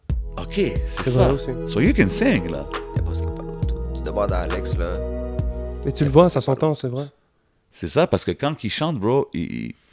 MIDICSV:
0, 0, Header, 1, 4, 480
1, 0, Start_track
1, 0, Key_signature, 5, "major"
1, 0, Tempo, 441176
1, 106, Time_signature, 4, 2, 24, 8
1, 10234, End_track
2, 0, Start_track
2, 0, Title_t, "Ambient pad"
2, 0, Program_c, 0, 92
2, 100, Note_on_c, 0, 52, 80
2, 101, Note_on_c, 0, 64, 72
2, 102, Note_on_c, 0, 68, 74
2, 102, Note_on_c, 0, 71, 89
2, 2004, Note_off_c, 0, 71, 0
2, 2026, Note_on_c, 0, 70, 87
2, 3904, Note_off_c, 0, 52, 0
2, 3905, Note_off_c, 0, 64, 0
2, 3905, Note_off_c, 0, 68, 0
2, 3926, Note_off_c, 0, 70, 0
2, 3943, Note_on_c, 0, 59, 77
2, 3943, Note_on_c, 0, 66, 74
2, 3943, Note_on_c, 0, 70, 70
2, 3943, Note_on_c, 0, 75, 87
2, 5845, Note_off_c, 0, 70, 0
2, 5862, Note_on_c, 0, 68, 74
2, 7745, Note_off_c, 0, 59, 0
2, 7746, Note_off_c, 0, 66, 0
2, 7746, Note_off_c, 0, 75, 0
2, 7764, Note_off_c, 0, 68, 0
2, 10234, End_track
3, 0, Start_track
3, 0, Title_t, "808-style bass"
3, 0, Program_c, 1, 38
3, 104, Note_on_c, 1, 28, 112
3, 796, Note_off_c, 1, 28, 0
3, 825, Note_on_c, 1, 28, 100
3, 1286, Note_off_c, 1, 28, 0
3, 1304, Note_on_c, 1, 27, 102
3, 1996, Note_off_c, 1, 27, 0
3, 2024, Note_on_c, 1, 28, 115
3, 3181, Note_off_c, 1, 28, 0
3, 3224, Note_on_c, 1, 40, 110
3, 3585, Note_on_c, 1, 27, 99
3, 3601, Note_off_c, 1, 40, 0
3, 3927, Note_off_c, 1, 27, 0
3, 3945, Note_on_c, 1, 35, 110
3, 4425, Note_on_c, 1, 34, 93
3, 4442, Note_off_c, 1, 35, 0
3, 4653, Note_off_c, 1, 34, 0
3, 4665, Note_on_c, 1, 35, 108
3, 5024, Note_on_c, 1, 37, 93
3, 5040, Note_off_c, 1, 35, 0
3, 5138, Note_off_c, 1, 37, 0
3, 5143, Note_on_c, 1, 35, 99
3, 5835, Note_off_c, 1, 35, 0
3, 5863, Note_on_c, 1, 35, 116
3, 6555, Note_off_c, 1, 35, 0
3, 6584, Note_on_c, 1, 35, 107
3, 6824, Note_off_c, 1, 35, 0
3, 10234, End_track
4, 0, Start_track
4, 0, Title_t, "Drums"
4, 105, Note_on_c, 9, 36, 118
4, 105, Note_on_c, 9, 42, 76
4, 214, Note_off_c, 9, 36, 0
4, 214, Note_off_c, 9, 42, 0
4, 585, Note_on_c, 9, 42, 74
4, 694, Note_off_c, 9, 42, 0
4, 825, Note_on_c, 9, 36, 98
4, 826, Note_on_c, 9, 42, 71
4, 934, Note_off_c, 9, 36, 0
4, 934, Note_off_c, 9, 42, 0
4, 1063, Note_on_c, 9, 42, 74
4, 1070, Note_on_c, 9, 39, 114
4, 1172, Note_off_c, 9, 42, 0
4, 1179, Note_off_c, 9, 39, 0
4, 1304, Note_on_c, 9, 36, 91
4, 1305, Note_on_c, 9, 42, 61
4, 1413, Note_off_c, 9, 36, 0
4, 1414, Note_off_c, 9, 42, 0
4, 1547, Note_on_c, 9, 42, 76
4, 1656, Note_off_c, 9, 42, 0
4, 2025, Note_on_c, 9, 36, 122
4, 2026, Note_on_c, 9, 42, 78
4, 2133, Note_off_c, 9, 36, 0
4, 2134, Note_off_c, 9, 42, 0
4, 2505, Note_on_c, 9, 42, 72
4, 2613, Note_off_c, 9, 42, 0
4, 2745, Note_on_c, 9, 46, 56
4, 2854, Note_off_c, 9, 46, 0
4, 2982, Note_on_c, 9, 42, 74
4, 2988, Note_on_c, 9, 39, 117
4, 3090, Note_off_c, 9, 42, 0
4, 3097, Note_off_c, 9, 39, 0
4, 3224, Note_on_c, 9, 36, 96
4, 3226, Note_on_c, 9, 42, 60
4, 3333, Note_off_c, 9, 36, 0
4, 3335, Note_off_c, 9, 42, 0
4, 3467, Note_on_c, 9, 42, 74
4, 3576, Note_off_c, 9, 42, 0
4, 3945, Note_on_c, 9, 36, 116
4, 3945, Note_on_c, 9, 42, 76
4, 4053, Note_off_c, 9, 36, 0
4, 4054, Note_off_c, 9, 42, 0
4, 4424, Note_on_c, 9, 42, 73
4, 4533, Note_off_c, 9, 42, 0
4, 4665, Note_on_c, 9, 36, 101
4, 4666, Note_on_c, 9, 42, 73
4, 4774, Note_off_c, 9, 36, 0
4, 4775, Note_off_c, 9, 42, 0
4, 4903, Note_on_c, 9, 42, 76
4, 4910, Note_on_c, 9, 39, 115
4, 5012, Note_off_c, 9, 42, 0
4, 5018, Note_off_c, 9, 39, 0
4, 5144, Note_on_c, 9, 36, 92
4, 5146, Note_on_c, 9, 42, 63
4, 5253, Note_off_c, 9, 36, 0
4, 5255, Note_off_c, 9, 42, 0
4, 5386, Note_on_c, 9, 42, 78
4, 5495, Note_off_c, 9, 42, 0
4, 5863, Note_on_c, 9, 36, 116
4, 5863, Note_on_c, 9, 42, 78
4, 5972, Note_off_c, 9, 36, 0
4, 5972, Note_off_c, 9, 42, 0
4, 6342, Note_on_c, 9, 42, 73
4, 6451, Note_off_c, 9, 42, 0
4, 6584, Note_on_c, 9, 36, 92
4, 6584, Note_on_c, 9, 42, 73
4, 6693, Note_off_c, 9, 36, 0
4, 6693, Note_off_c, 9, 42, 0
4, 10234, End_track
0, 0, End_of_file